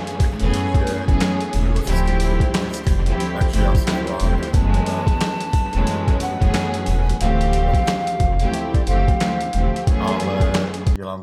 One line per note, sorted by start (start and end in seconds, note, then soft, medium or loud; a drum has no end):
0.00 0.14 F#2 loud
0.00 0.14 E3 loud
0.00 0.14 A3 loud
0.00 1.85 A3 medium
0.00 0.15 B3 loud
0.00 0.15 C#4 medium
0.00 0.15 G#4 loud
0.00 1.85 G#4 medium
0.00 1.85 B4 medium
0.07 closed hi-hat medium
0.20 kick medium
0.20 closed hi-hat medium
0.20 sleigh bells medium
0.40 0.51 E1 medium
0.40 1.00 F#2 medium
0.40 1.01 E3 loud
0.40 1.01 A3 medium
0.40 1.01 B3 medium
0.40 1.02 C#4 medium
0.40 1.02 G#4 loud
0.40 closed hi-hat medium
0.53 closed hi-hat medium
0.53 sleigh bells medium
0.74 kick medium
0.74 closed hi-hat medium
0.87 closed hi-hat medium
0.87 sleigh bells medium
1.04 1.18 F#1 medium
1.04 1.66 F#2 loud
1.04 1.66 E3 loud
1.04 1.67 A3 loud
1.04 1.67 B3 medium
1.04 1.67 C#4 medium
1.04 1.68 G#4 loud
1.04 kick medium
1.08 closed hi-hat medium
1.20 snare loud
1.20 clap medium
1.20 closed hi-hat medium
1.20 sleigh bells medium
1.40 closed hi-hat medium
1.53 1.80 E1 medium
1.53 closed hi-hat medium
1.53 sleigh bells medium
1.76 closed hi-hat medium
1.85 2.39 D1 loud
1.85 2.80 D2 loud
1.85 2.80 F3 medium
1.85 4.51 F3 medium
1.85 4.51 G3 medium
1.85 2.81 A3 loud
1.85 2.81 C4 loud
1.85 2.81 E4 loud
1.85 2.82 G4 loud
1.85 4.51 C5 medium
1.85 closed hi-hat medium
1.85 sleigh bells soft
2.07 closed hi-hat medium
2.20 closed hi-hat medium
2.20 sleigh bells medium
2.40 kick medium
2.40 closed hi-hat medium
2.54 snare loud
2.54 clap medium
2.54 closed hi-hat loud
2.54 sleigh bells medium
2.74 closed hi-hat medium
2.87 3.13 F1 loud
2.87 kick medium
2.87 closed hi-hat medium
2.87 sleigh bells medium
3.06 3.50 D2 medium
3.06 3.51 F3 medium
3.06 3.51 A3 medium
3.06 3.51 C4 medium
3.06 3.51 E4 medium
3.06 3.52 G4 loud
3.06 closed hi-hat medium
3.20 closed hi-hat medium
3.20 sleigh bells medium
3.41 kick medium
3.41 closed hi-hat medium
3.52 3.80 F#1 medium
3.52 3.84 D2 medium
3.52 3.84 F3 medium
3.52 3.85 A3 medium
3.52 3.85 C4 medium
3.52 3.85 E4 medium
3.52 3.86 G4 loud
3.52 closed hi-hat medium
3.52 sleigh bells medium
3.75 kick medium
3.75 closed hi-hat medium
3.86 4.18 D2 medium
3.86 4.18 F3 medium
3.86 4.19 A3 medium
3.86 4.19 C4 medium
3.86 4.19 E4 medium
3.86 4.19 G4 medium
3.86 snare loud
3.86 clap medium
3.86 closed hi-hat medium
3.86 sleigh bells medium
4.07 closed hi-hat medium
4.19 4.36 E1 loud
4.19 4.51 D2 medium
4.19 4.51 F3 medium
4.19 4.52 A3 medium
4.19 4.52 C4 medium
4.19 4.52 E4 medium
4.19 4.53 G4 medium
4.19 closed hi-hat medium
4.19 sleigh bells medium
4.43 closed hi-hat medium
4.52 4.80 F#1 loud
4.52 5.47 F#2 loud
4.52 5.47 E3 medium
4.52 5.48 G#3 loud
4.52 5.48 A3 loud
4.52 7.17 B3 medium
4.52 5.48 B3 loud
4.52 5.48 C#4 medium
4.52 7.17 F#4 medium
4.52 7.17 B4 medium
4.52 6.17 A5 loud
4.52 kick loud
4.52 closed hi-hat medium
4.52 sleigh bells soft
4.74 closed hi-hat soft
4.86 closed hi-hat medium
4.86 sleigh bells medium
5.07 kick medium
5.07 closed hi-hat medium
5.21 snare loud
5.21 clap medium
5.21 closed hi-hat medium
5.21 sleigh bells medium
5.40 closed hi-hat medium
5.53 kick medium
5.53 closed hi-hat medium
5.53 sleigh bells medium
5.73 5.84 E1 medium
5.73 6.34 F#2 medium
5.73 6.34 E3 medium
5.73 6.35 G#3 loud
5.73 6.34 A3 medium
5.73 6.35 B3 medium
5.73 6.35 C#4 medium
5.73 closed hi-hat soft
5.87 closed hi-hat medium
5.87 sleigh bells medium
6.08 kick medium
6.08 closed hi-hat medium
6.20 6.72 F#5 medium
6.20 closed hi-hat medium
6.20 sleigh bells medium
6.38 6.51 F#1 medium
6.38 7.00 F#2 loud
6.38 7.00 E3 medium
6.38 7.00 A3 loud
6.38 7.00 B3 medium
6.38 7.01 C#4 medium
6.38 7.01 G#4 loud
6.38 kick medium
6.38 closed hi-hat medium
6.54 snare loud
6.54 clap medium
6.54 closed hi-hat medium
6.54 sleigh bells medium
6.74 closed hi-hat medium
6.86 7.13 E1 medium
6.86 closed hi-hat medium
6.86 sleigh bells medium
7.09 closed hi-hat medium
7.19 7.72 D1 loud
7.19 8.13 D2 loud
7.19 8.15 E3 loud
7.19 8.14 F3 medium
7.19 8.14 A3 loud
7.19 8.14 C4 loud
7.19 8.15 G4 loud
7.19 8.50 F5 loud
7.19 closed hi-hat medium
7.41 closed hi-hat medium
7.53 closed hi-hat medium
7.74 kick medium
7.74 closed hi-hat medium
7.87 snare loud
7.87 clap loud
7.87 closed hi-hat loud
8.07 closed hi-hat medium
8.20 8.46 F1 medium
8.20 kick medium
8.20 closed hi-hat medium
8.39 8.84 D2 medium
8.39 8.84 F3 medium
8.39 8.84 A3 medium
8.39 8.84 C4 medium
8.39 8.85 E4 medium
8.39 8.85 G4 loud
8.39 closed hi-hat soft
8.54 8.72 E5 medium
8.54 closed hi-hat medium
8.73 8.85 D5 medium
8.73 kick medium
8.73 closed hi-hat medium
8.85 9.13 F#1 medium
8.85 9.17 D2 medium
8.85 9.19 E3 medium
8.85 9.18 F3 medium
8.85 9.18 A3 medium
8.85 9.18 C4 medium
8.85 9.19 G4 loud
8.85 9.83 F5 medium
8.85 closed hi-hat medium
9.08 kick medium
9.08 closed hi-hat medium
9.19 9.51 D2 medium
9.19 9.52 E3 medium
9.19 9.52 F3 medium
9.19 9.52 A3 medium
9.19 9.52 C4 medium
9.19 9.53 G4 medium
9.19 snare loud
9.19 clap medium
9.19 closed hi-hat medium
9.41 closed hi-hat medium
9.53 9.70 E1 loud
9.53 9.85 D2 medium
9.53 9.85 E3 medium
9.53 9.85 F3 medium
9.53 9.85 A3 medium
9.53 9.85 C4 medium
9.53 9.86 G4 medium
9.53 closed hi-hat medium
9.76 closed hi-hat medium
9.86 10.80 F#2 loud
9.86 10.81 E3 medium
9.86 10.81 A3 loud
9.86 10.81 B3 loud
9.86 10.82 C#4 medium
9.86 10.82 G#4 loud
9.86 kick loud
9.86 closed hi-hat medium
10.08 closed hi-hat soft
10.20 closed hi-hat medium
10.40 kick medium
10.40 closed hi-hat medium
10.54 snare loud
10.54 clap medium
10.54 closed hi-hat medium
10.74 closed hi-hat medium
10.87 kick medium
10.87 closed hi-hat medium